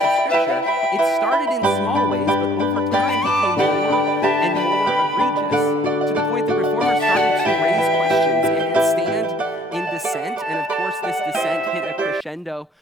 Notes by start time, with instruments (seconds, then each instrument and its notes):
Already playing: pan flute D5
0.00 charango E4 G5, quena G5
0.04 charango E5 B5
0.18 charango E4 E5 B5
0.29 charango E4 B4, pan flute B4, quena E5
0.34 charango E5 G5 B5
0.46 pan flute D5, quena G5
0.62 pan flute E5, quena G5
0.66 charango E4 E5 G5 B5
0.83 charango E4 E5 B5
0.99 charango E4 B4 E5 G5 B5
1.31 charango E4 E5 G5 B5
1.47 charango E4 E5 B5
1.62 nylon-string guitar G2, charango G4 B4 D5 G5 B5
1.95 nylon-string guitar D4, charango B4 D5 G5 B5
2.11 charango B4 D5 B5
2.27 nylon-string guitar G4, charango G4 B4 D5 G5 B5
2.59 nylon-string guitar D4, charango B4 D5 G5 B5
2.76 charango B4 D5 B5
2.92 nylon-string guitar B3, charango G4 B4 D5 G5 B5, pan flute D5, quena G5
3.06 pan flute G5, quena B5
3.24 nylon-string guitar D4, charango B4 D5 G5 B5, pan flute A5, quena D6
3.42 charango B4 D5 B5
3.57 nylon-string guitar D3, charango G4 B4 D5 G5 B5, pan flute D5, quena G5
3.90 nylon-string guitar D4, charango B4 D5 G5 B5
4.07 charango B4 D5 B5
4.22 nylon-string guitar G4, charango G4 B4 D5 G5 B5, pan flute E5, quena A5
4.54 nylon-string guitar D4, charango B4 D5 G5 B5, pan flute G5, quena B5
4.72 charango B4 D5 B5
4.86 nylon-string guitar B3, charango G4 B4 D5 G5 B5
5.19 nylon-string guitar D4, charango B4 D5 G5 B5
5.36 charango B4 D5 B5
5.51 nylon-string guitar D3, charango A4 D5 F#5
5.84 nylon-string guitar F#4, charango A4 D5 F#5
6.01 charango D5 F#5
6.15 charango A4 D5 F#5, nylon-string guitar A4
6.48 nylon-string guitar F#4, charango A4 D5 F#5
6.64 charango D5 F#5
6.80 nylon-string guitar D4, charango A4 D5 F#5, pan flute D5
6.84 quena F#5
6.99 pan flute E5, quena A5
7.13 nylon-string guitar F#4, charango A4 D5 F#5, pan flute D5
7.17 quena F#5
7.29 charango D5 F#5
7.38 pan flute F#5, quena A5
7.45 nylon-string guitar E3, charango E4 G4 B4 E5 G5, pan flute E5, quena G5
7.77 charango E4 B4 E5 G5, nylon-string guitar G4
7.93 charango E4 B4 G5
8.10 charango E4 G4 B4 E5 G5, nylon-string guitar B4
8.43 charango E4 B4 E5 G5, nylon-string guitar G4
8.60 charango E4 B4 G5
8.74 charango E4 G4 B4 E5 G5, nylon-string guitar E4
9.06 charango E4 B4 E5 G5, nylon-string guitar G4
9.23 charango E4 B4 G5
9.39 charango A4 D5 F#5
9.71 charango A4 D5 F#5, quena A5
9.87 charango D5 F#5
10.04 charango A4 D5 F#5, quena F#5
10.13 quena E5
10.20 quena F#5
10.36 charango A4 D5 F#5, quena B5
10.42 quena A5
10.53 charango D5 F#5
10.69 charango A4 D5 F#5, quena A5 B5
11.02 charango A4 D5 F#5, quena G5
11.07 quena F#5
11.19 charango D5 F#5
11.35 charango E4 G4 C5 E5 G5, quena E5
11.66 charango E4 C5 E5 G5
11.83 charango E4 C5 G5
11.98 charango E4 G4 C5 E5 G5, quena D5